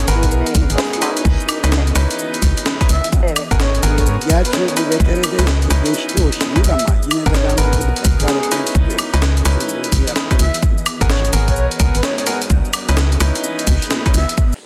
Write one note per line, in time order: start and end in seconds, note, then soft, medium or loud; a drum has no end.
0.00 8.71 B3 medium
0.00 1.23 F#4 medium
0.00 1.23 A#4 medium
0.00 8.71 D#5 medium
0.08 0.33 G#1 loud
0.08 1.00 B3 medium
0.08 1.00 F#4 medium
0.08 1.00 G#4 medium
0.08 1.00 A#4 medium
0.08 0.27 B4 medium
0.08 open hi-hat loud
0.08 shaker medium
0.23 kick medium
0.23 open hi-hat medium
0.23 shaker soft
0.31 0.42 B1 loud
0.31 shaker soft
0.46 closed hi-hat soft
0.46 shaker soft
0.55 0.66 C#2 loud
0.55 kick loud
0.55 open hi-hat loud
0.55 shaker medium
0.70 0.76 G#1 medium
0.70 1.17 G#4 medium
0.70 closed hi-hat medium
0.70 shaker soft
0.78 snare loud
0.78 shaker soft
0.93 cross-stick soft
0.93 closed hi-hat medium
0.93 shaker soft
1.02 1.60 C#4 medium
1.02 1.60 D#4 medium
1.02 1.60 E4 medium
1.02 1.60 B4 medium
1.02 open hi-hat loud
1.02 shaker medium
1.17 closed hi-hat medium
1.17 shaker soft
1.25 1.36 C#2 loud
1.25 3.11 E3 medium
1.25 3.11 G#4 medium
1.25 kick loud
1.25 shaker soft
1.40 shaker soft
1.49 open hi-hat loud
1.49 high woodblock medium
1.49 shaker medium
1.64 1.92 C#2 medium
1.64 1.69 C#4 medium
1.64 1.69 D#4 medium
1.64 1.69 E4 medium
1.64 1.69 B4 medium
1.64 closed hi-hat medium
1.64 shaker soft
1.72 cross-stick medium
1.72 snare loud
1.72 shaker soft
1.87 closed hi-hat soft
1.87 shaker soft
1.95 2.07 C#2 loud
1.95 2.77 C#4 medium
1.95 2.77 D#4 medium
1.95 2.77 E4 medium
1.95 2.77 B4 medium
1.95 cross-stick medium
1.95 open hi-hat loud
1.95 shaker medium
2.11 closed hi-hat medium
2.11 shaker soft
2.19 shaker soft
2.34 closed hi-hat soft
2.34 shaker soft
2.42 2.53 C#2 loud
2.42 kick medium
2.42 open hi-hat loud
2.42 shaker medium
2.57 closed hi-hat medium
2.57 shaker soft
2.66 snare loud
2.66 shaker soft
2.81 2.86 C#4 medium
2.81 2.86 D#4 medium
2.81 2.86 E4 medium
2.81 2.86 B4 medium
2.81 kick loud
2.81 cross-stick soft
2.81 closed hi-hat soft
2.81 shaker soft
2.89 3.00 C#2 loud
2.89 3.08 E5 medium
2.89 open hi-hat loud
2.89 shaker medium
3.04 closed hi-hat medium
3.04 shaker soft
3.13 4.98 F#4 medium
3.13 4.98 A#4 medium
3.13 kick loud
3.13 shaker soft
3.28 shaker soft
3.36 open hi-hat loud
3.36 high woodblock medium
3.36 shaker medium
3.51 3.79 G#1 medium
3.51 3.56 B3 medium
3.51 3.56 F#4 medium
3.51 3.56 G#4 medium
3.51 3.56 A#4 loud
3.51 kick loud
3.51 closed hi-hat medium
3.51 shaker soft
3.60 3.81 C#5 medium
3.60 cross-stick medium
3.60 snare loud
3.60 shaker soft
3.75 closed hi-hat soft
3.75 shaker soft
3.83 4.08 G#1 loud
3.83 4.75 B3 medium
3.83 4.75 F#4 medium
3.83 4.75 G#4 medium
3.83 4.75 A#4 medium
3.83 open hi-hat loud
3.83 shaker medium
3.98 4.03 C#5 medium
3.98 kick medium
3.98 open hi-hat medium
3.98 shaker soft
4.06 4.17 G#2 medium
4.06 4.16 C#5 medium
4.06 shaker soft
4.21 closed hi-hat soft
4.21 shaker soft
4.30 kick loud
4.30 open hi-hat loud
4.30 shaker medium
4.45 4.52 B4 medium
4.45 closed hi-hat medium
4.45 shaker soft
4.53 4.63 C#5 medium
4.53 snare loud
4.53 shaker soft
4.68 4.74 C#5 medium
4.68 cross-stick soft
4.68 closed hi-hat soft
4.68 shaker soft
4.77 5.35 C#4 medium
4.77 5.35 D#4 medium
4.77 5.35 E4 medium
4.77 5.35 B4 medium
4.77 open hi-hat loud
4.77 shaker medium
4.92 closed hi-hat medium
4.92 shaker soft
5.00 5.11 C#2 loud
5.00 6.86 E3 medium
5.00 6.86 G#4 medium
5.00 kick loud
5.00 shaker soft
5.15 shaker soft
5.24 open hi-hat loud
5.24 high woodblock medium
5.24 shaker medium
5.39 5.67 C#2 medium
5.39 5.44 C#4 medium
5.39 5.44 D#4 medium
5.39 5.44 E4 medium
5.39 5.44 B4 medium
5.39 closed hi-hat medium
5.39 shaker soft
5.47 cross-stick medium
5.47 snare loud
5.47 shaker soft
5.62 closed hi-hat soft
5.62 shaker soft
5.70 5.82 C#2 loud
5.70 6.52 C#4 medium
5.70 6.52 D#4 medium
5.70 6.52 E4 medium
5.70 6.52 B4 medium
5.70 cross-stick medium
5.70 open hi-hat loud
5.70 shaker medium
5.86 closed hi-hat medium
5.86 shaker soft
5.94 shaker soft
6.09 closed hi-hat soft
6.09 shaker soft
6.17 6.28 C#2 loud
6.17 kick medium
6.17 open hi-hat loud
6.17 shaker medium
6.32 closed hi-hat medium
6.32 shaker soft
6.41 snare loud
6.41 shaker soft
6.56 6.61 C#4 medium
6.56 6.61 D#4 medium
6.56 6.61 E4 medium
6.56 6.61 B4 medium
6.56 kick loud
6.56 cross-stick soft
6.56 closed hi-hat medium
6.56 shaker soft
6.64 6.75 C#2 loud
6.64 6.83 E5 medium
6.64 open hi-hat loud
6.64 shaker medium
6.79 closed hi-hat medium
6.79 shaker soft
6.88 8.73 F#4 medium
6.88 8.73 A#4 medium
6.88 kick loud
6.88 shaker soft
7.03 shaker soft
7.11 open hi-hat loud
7.11 high woodblock medium
7.11 shaker medium
7.26 7.54 G#1 medium
7.26 7.31 B3 loud
7.26 7.31 F#4 medium
7.26 7.31 G#4 medium
7.26 7.31 A#4 loud
7.26 kick loud
7.26 closed hi-hat medium
7.26 shaker soft
7.34 7.56 C#5 medium
7.34 cross-stick medium
7.34 snare loud
7.34 shaker soft
7.50 closed hi-hat soft
7.50 shaker soft
7.58 7.83 G#1 loud
7.58 8.50 B3 medium
7.58 8.50 F#4 medium
7.58 8.50 G#4 medium
7.58 8.50 A#4 medium
7.58 7.77 B4 medium
7.58 open hi-hat loud
7.58 shaker medium
7.73 kick medium
7.73 open hi-hat medium
7.73 shaker soft
7.81 7.92 B1 loud
7.81 shaker soft
7.96 closed hi-hat soft
7.96 shaker soft
8.05 8.16 C#2 loud
8.05 kick loud
8.05 open hi-hat loud
8.05 shaker medium
8.20 8.26 G#1 medium
8.20 8.67 G#4 medium
8.20 closed hi-hat medium
8.20 shaker soft
8.28 snare loud
8.28 shaker soft
8.43 cross-stick soft
8.43 closed hi-hat medium
8.43 shaker soft
8.52 9.10 C#4 medium
8.52 9.10 D#4 medium
8.52 9.10 E4 medium
8.52 9.10 B4 medium
8.52 open hi-hat loud
8.52 shaker medium
8.67 closed hi-hat medium
8.67 shaker soft
8.75 8.86 C#2 loud
8.75 10.61 E3 medium
8.75 10.61 B3 medium
8.75 10.61 G#4 medium
8.75 14.54 D#5 medium
8.75 kick loud
8.75 shaker soft
8.90 shaker soft
8.99 open hi-hat loud
8.99 high woodblock medium
8.99 shaker medium
9.14 9.42 C#2 medium
9.14 9.19 C#4 medium
9.14 9.19 D#4 medium
9.14 9.19 E4 medium
9.14 9.19 B4 medium
9.14 closed hi-hat medium
9.14 shaker soft
9.22 cross-stick medium
9.22 snare loud
9.22 shaker soft
9.37 closed hi-hat soft
9.37 shaker soft
9.45 9.56 C#2 loud
9.45 10.27 C#4 medium
9.45 10.27 D#4 medium
9.45 10.27 E4 medium
9.45 10.27 B4 medium
9.45 cross-stick medium
9.45 open hi-hat loud
9.45 shaker medium
9.61 closed hi-hat medium
9.61 shaker soft
9.69 shaker soft
9.84 closed hi-hat soft
9.84 shaker soft
9.92 10.03 C#2 loud
9.92 kick medium
9.92 open hi-hat loud
9.92 shaker medium
10.07 closed hi-hat medium
10.07 shaker soft
10.16 snare loud
10.16 shaker soft
10.31 10.36 C#4 medium
10.31 10.36 D#4 medium
10.31 10.36 E4 medium
10.31 10.36 B4 medium
10.31 kick loud
10.31 cross-stick soft
10.31 closed hi-hat medium
10.31 shaker soft
10.39 10.50 C#2 loud
10.39 10.58 E5 medium
10.39 open hi-hat loud
10.39 shaker medium
10.54 closed hi-hat medium
10.54 shaker soft
10.62 14.54 B3 medium
10.62 12.48 F#4 medium
10.62 12.48 A#4 medium
10.62 kick loud
10.62 shaker soft
10.78 shaker soft
10.86 open hi-hat loud
10.86 high woodblock medium
10.86 shaker medium
11.01 11.29 G#1 medium
11.01 11.06 B3 loud
11.01 11.06 F#4 medium
11.01 11.06 G#4 medium
11.01 11.06 A#4 loud
11.01 kick loud
11.01 closed hi-hat medium
11.01 shaker soft
11.09 11.31 C#5 loud
11.09 cross-stick medium
11.09 snare loud
11.09 shaker soft
11.25 closed hi-hat soft
11.25 shaker soft
11.33 11.58 G#1 loud
11.33 11.78 B3 medium
11.33 11.78 F#4 medium
11.33 11.78 G#4 medium
11.33 11.78 A#4 medium
11.33 open hi-hat loud
11.33 shaker medium
11.48 11.53 C#5 medium
11.48 kick medium
11.48 open hi-hat medium
11.48 shaker soft
11.56 11.67 B1 loud
11.56 11.66 C#5 medium
11.56 shaker soft
11.71 closed hi-hat soft
11.71 shaker soft
11.80 11.91 C#2 loud
11.80 11.94 B3 medium
11.80 11.94 F#4 medium
11.80 11.94 G#4 medium
11.80 11.94 A#4 medium
11.80 kick loud
11.80 open hi-hat loud
11.80 shaker medium
11.95 12.01 G#1 medium
11.95 12.02 B4 loud
11.95 closed hi-hat medium
11.95 shaker soft
12.03 12.13 C#5 medium
12.03 snare loud
12.03 shaker soft
12.18 12.24 C#5 medium
12.18 cross-stick soft
12.18 closed hi-hat medium
12.18 shaker soft
12.27 12.36 B3 medium
12.27 12.36 F#4 medium
12.27 12.36 G#4 medium
12.27 12.36 A#4 medium
12.27 open hi-hat loud
12.27 shaker medium
12.42 closed hi-hat medium
12.42 shaker soft
12.50 12.61 C#2 loud
12.50 14.36 E3 medium
12.50 14.36 G#4 medium
12.50 kick loud
12.50 shaker soft
12.65 shaker soft
12.73 open hi-hat loud
12.73 high woodblock medium
12.73 shaker medium
12.89 13.17 C#2 medium
12.89 12.94 C#4 medium
12.89 12.94 D#4 medium
12.89 12.94 E4 medium
12.89 12.94 B4 medium
12.89 closed hi-hat medium
12.89 shaker soft
12.97 cross-stick medium
12.97 snare loud
12.97 shaker soft
13.12 closed hi-hat soft
13.12 shaker soft
13.20 13.32 C#2 medium
13.20 14.02 C#4 medium
13.20 14.02 D#4 medium
13.20 14.02 E4 medium
13.20 14.02 B4 medium
13.20 cross-stick medium
13.20 open hi-hat loud
13.20 shaker medium
13.35 closed hi-hat medium
13.35 shaker soft
13.44 shaker soft
13.59 closed hi-hat soft
13.59 shaker soft
13.67 13.78 C#2 loud
13.67 kick medium
13.67 open hi-hat loud
13.67 shaker medium
13.82 closed hi-hat medium
13.82 shaker soft
13.91 snare loud
13.91 shaker soft
14.06 14.11 C#4 medium
14.06 14.11 D#4 medium
14.06 14.11 E4 medium
14.06 14.11 B4 medium
14.06 kick loud
14.06 cross-stick soft
14.06 closed hi-hat soft
14.06 shaker soft
14.14 14.25 C#2 medium
14.14 14.33 E5 loud
14.14 open hi-hat loud
14.14 shaker medium
14.29 closed hi-hat medium
14.29 shaker soft
14.37 14.54 F#4 medium
14.37 14.54 A#4 medium
14.37 kick loud
14.37 shaker soft